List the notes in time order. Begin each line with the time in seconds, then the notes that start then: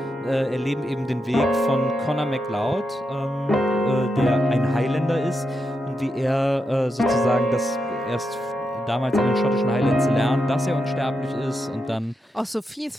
Already playing: C#3 F3 C4 G#4 A#4
1.34 A#3 G#4
1.40 C5 C#5
3.49 G#3 F#4 A#4
3.53 C5
4.17 C#3 C4
4.23 F4 D#5
7.00 A#3 G#4
7.06 C5 C#5
9.13 G#3 F#4 A#4
9.18 C5
9.81 C#3 C4
9.88 D#4 D#5
9.94 F4